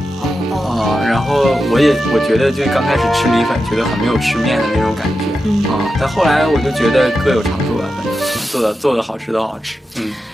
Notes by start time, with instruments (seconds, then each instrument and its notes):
Already playing: fingered electric bass F#2
0.24 fingered electric bass F#2, clean electric guitar D4 F#4 A4, high conga, low conga, short guiro
0.40 clean electric guitar D4 F#4 A4, short guiro
0.54 fingered electric bass G1, high conga, long guiro
0.81 accordion F#5, high conga
0.85 clean electric guitar D4 G4 A#4, accordion G5, short guiro
1.00 short guiro
1.14 fingered electric bass A#1, high conga, low conga, long guiro
1.44 fingered electric bass A#1, clean electric guitar D4 G4 C5, accordion F5, high conga, short guiro
1.60 clean electric guitar D4 G4 A#4, accordion C5, short guiro
1.74 fingered electric bass D2, accordion D5, high conga, low conga, long guiro
2.05 clean electric guitar D4 F#4 A4, high conga, short guiro
2.20 short guiro
2.35 fingered electric bass F#2, high conga, low conga, long guiro
2.61 fingered electric bass F#2, accordion F5, high conga
2.65 clean electric guitar D4 F#4 A4, accordion D5 F#5, short guiro
2.80 clean electric guitar D4 F#4 A4, accordion A4 D5, short guiro
2.95 fingered electric bass G1, accordion F4 A#4, bombo low, bombo rim, high conga, long guiro
3.25 clean electric guitar D4 G4 A#4, bombo rim, high conga, short guiro
3.40 bombo rim, short guiro
3.55 fingered electric bass A#1, bombo low, bombo rim, high conga, low conga, long guiro
3.67 accordion B5
3.71 accordion C6
3.84 fingered electric bass A#1, clean electric guitar D4 G4 A#4, accordion A#5, bombo rim, high conga, short guiro
3.99 clean electric guitar D4 G4 A#4, accordion C6, bombo rim, short guiro
4.15 fingered electric bass D2, accordion F#5, bombo low, bombo rim, high conga, low conga, long guiro
4.31 accordion D5
4.44 clean electric guitar D4 F#4 A4, accordion C#5, bombo rim, high conga, short guiro
4.59 accordion C5, bombo rim, short guiro
4.74 fingered electric bass F#2, accordion A4, bombo low, bombo rim, high conga, low conga, long guiro
5.04 fingered electric bass F#2, clean electric guitar D4 F#4 A4, bombo rim, high conga, low conga, short guiro
5.19 clean electric guitar D4 F#4 A4, bombo rim, short guiro
5.34 fingered electric bass G1, bombo low, bombo rim, high conga, long guiro
5.63 clean electric guitar D4 G4 A#4, bombo rim, high conga, short guiro
5.79 bombo rim, short guiro
5.85 accordion A#5
5.94 fingered electric bass A#1, accordion G5, bombo low, bombo rim, high conga, low conga, long guiro
6.05 accordion F5
6.15 accordion A#5
6.24 fingered electric bass A#1, clean electric guitar D4 G4 A#4, accordion G5, bombo rim, high conga, short guiro
6.35 clean electric guitar D4, accordion F5
6.39 clean electric guitar G4 A#4, bombo rim, short guiro
6.44 accordion A#5
6.55 fingered electric bass D2, accordion F#5, bombo low, bombo rim, high conga, low conga, long guiro
6.64 accordion F#5
6.75 accordion D5
6.85 clean electric guitar D4 F#4 A4, bombo rim, high conga, short guiro
7.00 bombo rim, short guiro
7.15 fingered electric bass F#2, bombo low, bombo rim, high conga, low conga, long guiro
7.30 high conga
7.45 fingered electric bass F#2, clean electric guitar D4 F#4 A4, bombo low, bombo rim, short guiro
7.60 clean electric guitar D4 F#4 A4, bombo rim, low conga, short guiro
7.74 fingered electric bass G2, accordion A#4, long guiro
8.04 clean electric guitar D4 G4 A#4, accordion C5, high conga, short guiro
8.19 accordion D5, short guiro
8.34 fingered electric bass A#2, long guiro